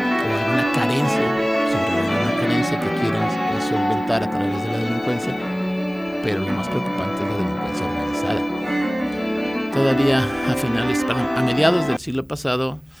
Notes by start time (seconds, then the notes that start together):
Already playing: G2 B3 G4 E5
0.02 B3
0.11 E4 F#4
0.20 D5
0.29 E4 B4 E5
0.38 E5
0.47 D4 D6
0.56 B4
0.65 C#4 E4 B4
0.74 B3
0.83 D3 B3
0.92 B3
1.00 A2 C#4 A4 E5
1.10 A3
1.18 E4 F#4
1.29 C#5
1.37 E4 A4 C#5 E5
1.46 E5
1.54 D4 C#6
1.64 A4
1.72 C#4 E4 E5
1.83 A3
1.91 E3 B3
1.99 A3
2.08 B1 B3 D5
2.18 F#3
2.26 D4 E4
2.36 D5
2.44 A1 D4 F#4
2.55 F#3
2.61 C#4 D4
2.72 D5
2.79 A1 B3 G4
2.91 G3
2.99 A3 E4
3.09 C#4 C#5
3.16 D2 C#4 F#4
3.29 F#3
3.38 F#4
3.48 A4
3.55 D4 F#4
3.66 F#5
3.76 A5
3.84 F#4
3.94 F#3
4.03 A2
4.13 F#3
4.21 A2
4.29 D2 D4 A4 F#5
4.49 F#3 C#4
4.67 B3 D4
4.85 A3 E4
5.03 B3 D4
5.22 F#3 A3
5.39 F#2 F#3 D5
5.60 F#3
5.77 D4
5.95 E4
6.13 D4
6.31 F#3
6.47 B1 B3 B4
6.66 F#3 A3
6.83 G3 D4
7.02 F#3 E4
7.20 G3 D4
7.39 F#3
7.57 D2 D3 D5
7.75 F#3
7.94 D4
8.13 E4
8.30 D4
8.48 F#3
8.63 F#2 D4 A4 F#5
8.81 A3 C4
9.00 B3 D4 D5
9.18 A3 E4
9.36 B3 D4 D5
9.54 A3
9.71 G2 E4 G4 E5
9.90 B3 D4
10.08 C4 D4 D5
10.26 B3 E4
10.44 C4 D4 G4
10.62 B3
10.80 C2 D4
10.99 C4
11.17 B3 E4 E5
11.36 A3 F#4
11.46 G3
11.53 F#3 E4 A4
11.72 G3 C4
11.82 A3
11.89 D2 C4 G4 G5